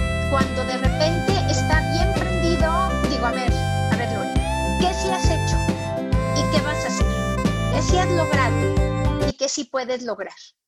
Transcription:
Already playing: E1 G3 C4 E4
0.00 C5 E5
0.24 closed hi-hat
0.40 A2 E3 G3 C4 E4 C5 E5, snare, closed hi-hat
0.68 G3 C4 E4 C5, closed hi-hat
0.83 A1 A2 E3 G3 C4 E4 C5 G5, kick, closed hi-hat
1.12 G3 C4 E4 C5, closed hi-hat
1.28 G1 A2 E3 G3 C4 E4 C5, snare, closed hi-hat
1.56 G3 C4 E4 C5 G5, closed hi-hat
1.71 A1 G3 C4 E4 C5, kick, closed hi-hat
2.00 kick, closed hi-hat
2.16 B1 A2 E3 G3 C4 E4 C5 E5, snare, closed hi-hat
2.44 G3 C4 E4 C5, closed hi-hat
2.59 C2 C3 E3 G3 C4 E4 G4 C5 G5, kick, closed hi-hat
2.88 G3 C4 E4 C5 D5, closed hi-hat
3.03 C3 E3 G3 C4 E4 G4 C5, snare, closed hi-hat
3.31 G3 C4 E4 C5 E5, closed hi-hat
3.47 G1 G3 C4 E4 G4 C5 G5, kick, closed hi-hat
3.51 C5
3.76 closed hi-hat
3.91 C3 E3 G3 C4 E4 G4 C5 G5, snare, closed hi-hat
4.19 G3 C4 E4 C5, closed hi-hat
4.35 C2 C3 E3 G3 C4 E4 G4 C5 A5, kick, closed hi-hat
4.63 G3 C4 E4 C5, closed hi-hat
4.79 C3 E3 G3 C4 E4 G4 C5, snare, closed hi-hat
5.07 G3 C4 E4 C5 A5, closed hi-hat
5.23 G1 G3 C4 E4 G4 A4 C5, kick, closed hi-hat
5.52 kick, closed hi-hat
5.68 C3 E3 G3 C4 E4 G4 C5, snare, closed hi-hat
5.96 G3 C4 E4 C5, closed hi-hat
6.11 A1 A2 E3 G3 C4 E4 G4 A4 C5, kick, closed hi-hat
6.40 G3 C4 E4 C5, closed hi-hat
6.55 A2 E3 G3 C4 E4 G4 A4 C5, snare, closed hi-hat
6.84 G3 C4 E4 C5, closed hi-hat
7.00 B1 G3 C4 E4 G4 A4 C5 D5, kick, closed hi-hat
7.29 closed hi-hat
7.37 C5
7.44 A1 A2 E3 G3 C4 E4 G4 A4 C5 D5, snare, closed hi-hat
7.72 G3 C4 E4 C5, closed hi-hat
7.88 G1 G3 D4 G4 C5 D5, kick, closed hi-hat
8.16 D4 G4 C5, closed hi-hat
8.32 G1 G3 D4 G4 C5 D5, snare, closed hi-hat
8.48 A#4
8.60 D4 G4 C5, closed hi-hat
8.77 A1 G3 D4 G4 C5 D5, kick, closed hi-hat
9.05 D4, kick, closed hi-hat
9.20 B1 G3 D4 G4 C5 D5, snare

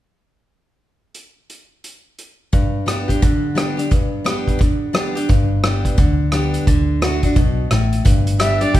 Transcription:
1.15 closed hi-hat
1.50 closed hi-hat
1.84 closed hi-hat
2.19 closed hi-hat
2.53 G2, kick, closed hi-hat
2.86 G3 B3 D4 G4, cross-stick, closed hi-hat
3.08 D4 G4, kick, closed hi-hat
3.22 D3, kick, closed hi-hat
3.55 G3 B3 D4 G4, cross-stick, closed hi-hat
3.77 D4 G4, closed hi-hat
3.91 G2, kick, closed hi-hat
4.24 G3 B3 D4 G4, cross-stick, closed hi-hat
4.48 kick, closed hi-hat
4.59 D3, kick, closed hi-hat
4.93 G3 B3 D4 G4, cross-stick, closed hi-hat
5.15 D4 G4, closed hi-hat
5.29 G1 G2, kick, closed hi-hat
5.64 G3 B3 D4 G4, cross-stick, closed hi-hat
5.85 kick, closed hi-hat
5.98 D2 D3, kick, closed hi-hat
6.32 G3 B3 D4 G4, cross-stick, closed hi-hat
6.54 closed hi-hat
6.67 D2 D3, kick, closed hi-hat
7.02 D3 A3 D4 F#4, cross-stick, closed hi-hat
7.23 D4 F#4, kick, closed hi-hat
7.36 B1 B2, kick, closed hi-hat
7.70 A1 A2, cross-stick, closed hi-hat
7.93 closed hi-hat
8.05 G1 G2, kick, closed hi-hat
8.27 closed hi-hat
8.39 G3 B3 D4 G4 E5, cross-stick, closed hi-hat
8.61 D4 G4 D5, closed hi-hat
8.74 D2 D3 G4, kick, closed hi-hat

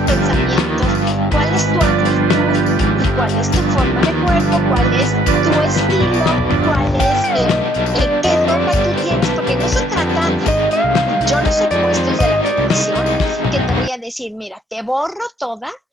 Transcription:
Already playing: G4
0.07 G1 G2 F3 B3 D4, kick, closed hi-hat, tambourine
0.33 C2 C3, kick, closed hi-hat
0.57 D#2 D#3, snare, closed hi-hat
0.80 G1 G2 F3 B3 D4, kick, closed hi-hat, tambourine
0.95 tambourine
1.07 closed hi-hat
1.32 G#1 G#2 B4, kick, closed hi-hat
1.56 snare, closed hi-hat, tambourine
1.81 G1 G2 F3 B3 D4 D5, kick, closed hi-hat, tambourine
2.05 C5, closed hi-hat
2.29 B4, snare, closed hi-hat
2.54 G4, closed hi-hat, tambourine
2.66 tambourine
2.78 G#1 G#2 F3 B3 D4, kick, closed hi-hat
3.04 G1 G2, kick, closed hi-hat
3.27 closed hi-hat, tambourine
3.52 G1 G2 F3 B3 D4, kick, closed hi-hat, tambourine
3.78 C2 C3, kick, snare, closed hi-hat
4.02 D#2 D#3, snare, closed hi-hat
4.27 G1 G2, kick, closed hi-hat, tambourine
4.40 tambourine
4.52 closed hi-hat
4.76 G#1 G#2 B3, kick, closed hi-hat
4.81 F3 D4 B4
5.02 snare, closed hi-hat, tambourine
5.26 G1 G2 F3 B3 D4 D5, kick, closed hi-hat, tambourine
5.49 C5, snare, tambourine
5.75 B4, snare
5.89 snare
6.00 B1 B2 D5, mid tom
6.14 tambourine
6.26 snare
6.38 mid tom
6.50 G1 G2 F3 B3 D4, mid tom, tambourine
6.63 tambourine
6.75 floor tom
6.87 floor tom
6.99 G1 G2 D3 G3 B3 D4 G4 G5, kick, closed hi-hat, tambourine
7.24 D#5, closed hi-hat, tambourine
7.38 B1
7.49 B1 D3 G3 B3 D4, snare, closed hi-hat, tambourine
7.74 B1 G3 B3 D4, closed hi-hat
7.86 tambourine
7.99 D5, kick, closed hi-hat
8.23 F2 G3 B3 D4 D#5, closed hi-hat
8.35 tambourine
8.47 G2 D3 G3 B3 D4 D5, closed hi-hat
8.72 G1 G2 D3 G3 B3 D4, kick, closed hi-hat, tambourine
8.97 C5, closed hi-hat, tambourine
9.11 B1
9.22 B1 D3 G3 B3 D4 B4, snare, closed hi-hat, tambourine
9.46 B1 G3 B3 D4, closed hi-hat
9.60 tambourine
9.72 kick, closed hi-hat
9.96 F2 G3 B3 D4, snare, closed hi-hat
10.09 tambourine
10.21 G2 D3 G3 B3 D4, closed hi-hat
10.46 G#1 G#2 D#3 G#3 C4 D#4 G4 D#5, kick, closed hi-hat, tambourine
10.71 F5, closed hi-hat, tambourine
10.84 C2
10.95 C2 D#3 G#3 C4 D#4, snare, closed hi-hat, tambourine
11.21 C2 G#3 C4 D#4, closed hi-hat
11.33 tambourine
11.45 D#5, kick, closed hi-hat
11.71 F2 G#3 C4 D#4 D5, closed hi-hat
11.83 tambourine
11.95 G#2 D#3 G#3 C4 D#4 C5, snare, closed hi-hat
12.19 G#1 G#2 D#3 G#3 C4 D#4 D#5, kick, closed hi-hat, tambourine
12.45 D5, closed hi-hat, tambourine
12.57 C2, tambourine
12.69 C2 D#3 G#3 C4 D#4 D#5, snare, closed hi-hat
12.94 C2 G#3 C4 D#4, closed hi-hat
13.06 tambourine
13.20 kick, snare
13.44 B1 G#3 C4 D#4, high tom
13.56 mid tom
13.68 G#2 D#3 G#3 C4 D#4, mid tom

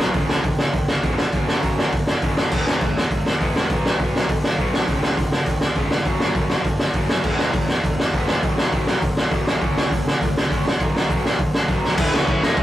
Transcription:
Already playing: B2 F#3 B3
0.00 B1
0.14 C#2 C#3 E3 G#3, kick, open hi-hat
0.29 C#2, snare
0.44 C#2 C#3 E3, kick, open hi-hat
0.58 C#3, snare
0.73 C#2 C#3 E3, kick, open hi-hat
0.88 snare
1.03 E2 C#3 E3 G#3, kick, open hi-hat
1.18 F#1, snare
1.32 F#1 F#2 C#3 F#3, kick, open hi-hat
1.48 snare
1.62 F#1 F#2 C#3 F#3, kick, open hi-hat
1.78 F#1, snare
1.92 F#1 F#2 C#3, kick, open hi-hat
2.07 snare
2.22 F#1 F#2 C#3 F#3, kick, open hi-hat
2.37 F#1, snare
2.52 E1 E3 G#3 B3, kick, crash
2.67 E1, snare
2.81 E1 E3 G#3, kick, open hi-hat
2.97 E2, snare
3.11 E1 E3 G#3, kick, open hi-hat
3.26 snare
3.40 E1 E3 G#3 B3, kick, open hi-hat
3.56 E1, snare
3.70 B1 B2 F#3 B3, kick, open hi-hat
3.85 snare
3.99 B1 B2 F#3 B3, kick, open hi-hat
4.16 B1, snare
4.29 B1 B2 F#3, kick, open hi-hat
4.44 snare
4.58 B1 B2 F#3 B3, kick, open hi-hat
4.74 B1, snare
4.88 C#2 C#3 E3 G#3, kick, open hi-hat
5.03 C#2, snare
5.17 C#2 C#3 E3, kick, open hi-hat
5.32 C#3, snare
5.46 C#2 C#3 E3, kick, open hi-hat
5.61 snare
5.75 C#2 C#3 E3 G#3, kick, open hi-hat
5.90 F#1, snare
6.05 F#1 F#2 C#3 F#3, kick, open hi-hat
6.20 snare
6.35 F#1 F#2 C#3 F#3, kick, open hi-hat
6.49 F#1, snare
6.64 F#1 F#2 C#3, kick, open hi-hat
6.79 snare
6.93 F#1 F#2 C#3 F#3, kick, open hi-hat
7.09 F#1, snare
7.24 E1 E3 G#3 B3, kick, crash
7.39 E1, snare
7.53 E1 E3 G#3, kick, open hi-hat
7.68 E2, snare
7.84 E1 E3 G#3, kick, open hi-hat
7.99 snare
8.13 E1 E3 G#3 B3, kick, open hi-hat
8.28 E1, snare
8.42 B1 B2 D#3 F#3, kick, open hi-hat
8.58 snare
8.72 B1 B2 D#3 F#3, kick, open hi-hat
8.87 B1, snare
9.02 B1 B2 D#3, kick, open hi-hat
9.17 snare
9.31 B1 B2 D#3 F#3, kick, open hi-hat
9.46 B1, snare
9.61 C#2 C#3 G#3 C#4, kick, open hi-hat
9.76 C#2, snare
9.91 C#2 C#3 G#3, kick, open hi-hat
10.05 C#3, snare
10.21 C#2 C#3 G#3, kick, open hi-hat
10.37 snare
10.49 C#2 C#3 G#3 C#4, kick, open hi-hat
10.64 B1, snare
10.80 B1 B2 D#3 F#3, kick, open hi-hat
10.96 snare
11.10 B1 B2 D#3 F#3, kick, open hi-hat
11.22 B1, snare
11.39 B1 B2 D#3, kick, open hi-hat
11.54 snare
11.68 B1 B2 D#3 F#3, kick, open hi-hat
11.83 B1, snare
11.97 E1 E3 G#3 B3 E4 B4, kick, crash
12.11 C#2 C#4, snare
12.17 C#5
12.27 B1 E3 G#3 B3 E4, kick, crash
12.41 E1 D#4 D#5, snare
12.57 B1 E3 G#3 B3 E4, kick, crash

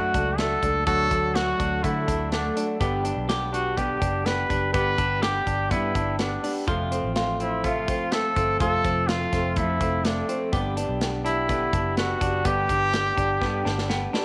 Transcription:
Already playing: F#2 D3 F#3 A3 D4 F#4
0.14 C#2 A3 D4 F#4, kick, closed hi-hat
0.38 F#3 A3 D4 F#4 A4, snare, closed hi-hat
0.63 C#2 A3 D4 F#4, kick, closed hi-hat
0.87 D2 D3 F#3 A3 D4 F#4 A4, kick, closed hi-hat
1.11 D2 A3 D4 F#4, kick, closed hi-hat
1.35 F#3 A3 D4 F#4, snare, closed hi-hat
1.59 D2 A3 D4 F#4, kick, closed hi-hat
1.83 D3 F#3 A3 D4 E4 F#4, kick, closed hi-hat
2.08 D2 A3 D4 F#4, kick, closed hi-hat
2.32 F#3 A3 D4 F#4, snare, closed hi-hat
2.56 A3 D4 F#4, closed hi-hat
2.80 G1 G2 D3 G3 B3 D4 G4, kick, closed hi-hat
3.04 G3 B3 D4 G4, closed hi-hat
3.17 B1
3.28 G3 B3 D4 G4, snare, closed hi-hat
3.52 G3 B3 D4 F#4 G4, closed hi-hat
3.77 G2 D3 G3 B3 D4 G4, kick, closed hi-hat
4.00 F#1 G3 B3 D4 G4, kick, closed hi-hat
4.24 G3 B3 D4 G4 B4, snare, closed hi-hat
4.49 F#1 G3 B3 D4 G4, kick, closed hi-hat
4.73 G1 G2 D3 G3 B3 D4 G4 B4, kick, closed hi-hat
4.97 G1 B3 D4, kick, closed hi-hat
5.21 G3 B3 D4 G4, snare, closed hi-hat
5.46 G1 G3 B3 D4 G4, kick, closed hi-hat
5.70 G2 D3 G3 B3 D4 E4 G4, kick, closed hi-hat
5.94 G1 G3 B3 D4 G4, kick, closed hi-hat
6.18 G3 B3 D4 G4, snare, closed hi-hat
6.43 G3 B3 D4 G4, open hi-hat
6.67 F1 F2 C3 F3 A3 C4 F4, kick, closed hi-hat
6.91 F3 A3 C4 F4, closed hi-hat
7.04 A1
7.15 F3 A3 C4 F4, snare, closed hi-hat
7.40 F3 A3 C4 E4 F4, closed hi-hat
7.64 F2 C3 F3 A3 C4 F4, kick, closed hi-hat
7.88 E1 F3 A3 C4 F4, kick, closed hi-hat
8.12 F3 A3 C4 F4 A4, snare, closed hi-hat
8.36 G1 F3 A3 C4 F4, kick, closed hi-hat
8.60 F1 F2 C3 F3 A3 C4 F4 A4, kick, closed hi-hat
8.85 F1 F3 A3 C4, kick, closed hi-hat
9.08 F3 A3 C4 F4, snare, closed hi-hat
9.32 F1 F3 A3 C4 F4, kick, snare, closed hi-hat
9.56 F2 C3 F3 A3 C4 E4 F4, kick, closed hi-hat
9.80 F1 F3 A3 C4 F4, kick, closed hi-hat
10.04 F3 A3 C4 D4 F4, snare, closed hi-hat
10.28 F3 A3 C4 F4, closed hi-hat
10.52 G1 G2 D3 G3 B3 D4 G4, kick, closed hi-hat
10.77 G3 B3 D4 G4, closed hi-hat
10.89 B1
11.01 G3 B3 D4 G4, snare, closed hi-hat
11.25 G3 B3 D4 E4 G4, closed hi-hat
11.49 G2 D3 G3 B3 D4 G4, kick, closed hi-hat
11.73 F#1 G3 B3 D4 G4, kick, closed hi-hat
11.97 G3 B3 D4 F#4 G4, snare, closed hi-hat
12.21 F#1 G3 B3 D4 G4, kick, closed hi-hat
12.45 G1 G2 D3 G3 B3 D4 G4, kick, closed hi-hat
12.69 G1 G3 D4 G4, kick, closed hi-hat
12.94 G3 B3 D4 G4, snare, closed hi-hat
13.18 G1 G3 B3 D4 G4, kick, closed hi-hat
13.42 G2 D3 G3 B3 D4 G4, kick, snare
13.65 G1 G3 B3 D4 G4, snare
13.78 snare
13.89 G3 B3 D4 G4, snare
14.14 G3 B3 D4 G4, snare

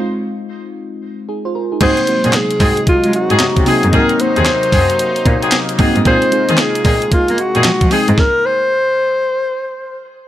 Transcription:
Already playing: G#3 C4 D#4 F4
1.29 D#4 G#4
1.45 F4 C5
1.55 F4 A#4
1.72 D#4 G#4
1.81 G#2 C3 F#3 G#3 A#3 C4 D#4 F#4 G#4 C5, kick, closed hi-hat, crash
1.97 closed hi-hat
2.07 A#3 C4 D#4 F#4, closed hi-hat
2.24 A#2 C4 F#4 G#4, closed hi-hat
2.33 G#4, snare, clap, closed hi-hat
2.51 closed hi-hat
2.60 G#2 C4 F#4 G#4, kick, open hi-hat
2.77 closed hi-hat
2.87 G#3 F4, kick, closed hi-hat
3.04 G#3, closed hi-hat
3.13 F#4, closed hi-hat
3.30 G#2 C4 F#4 G#4, closed hi-hat
3.39 C3, snare, clap, closed hi-hat
3.56 C3, kick, closed hi-hat
3.66 A#3 C4 D#4 F#4 G#4, open hi-hat
3.83 F#2, closed hi-hat
3.92 G#2 A#3 C4 D#4 F#4 G#4 A#4, kick, closed hi-hat
4.09 closed hi-hat
4.20 A#3 C4 D#4 F#4 C5, closed hi-hat
4.36 D#2 C4 F#4 G#4, closed hi-hat
4.45 snare, clap, closed hi-hat
4.63 closed hi-hat
4.72 F#2 C4 F#4 G#4, kick, open hi-hat
4.90 closed hi-hat
4.99 closed hi-hat
5.16 closed hi-hat
5.26 A#2, kick, closed hi-hat
5.42 C4 F#4 G#4, closed hi-hat
5.51 snare, clap, closed hi-hat
5.69 closed hi-hat
5.78 G#2 A#3 C4 D#4 F#4 G#4, kick, open hi-hat
5.96 G#2, closed hi-hat
6.05 A#2 G#3 C4 D#4 F4 G#4 C5, kick, closed hi-hat
6.22 closed hi-hat
6.32 G#3 C4 D#4 G#4, closed hi-hat
6.48 D#3 C4 D#4 G#4, closed hi-hat
6.57 G#4, snare, clap, closed hi-hat
6.75 closed hi-hat
6.85 A#2 C4 D#4 G#4, kick, open hi-hat
7.02 closed hi-hat
7.12 A#3 F4, kick, closed hi-hat
7.28 A#3, closed hi-hat
7.38 F#4, closed hi-hat
7.55 A#2 C4 D#4 G#4, closed hi-hat
7.64 F3, snare, clap, closed hi-hat
7.81 F3, kick, closed hi-hat
7.91 G#3 C4 D#4 G#4, open hi-hat
8.08 G#2, closed hi-hat
8.18 A#4, kick, snare
8.46 C5

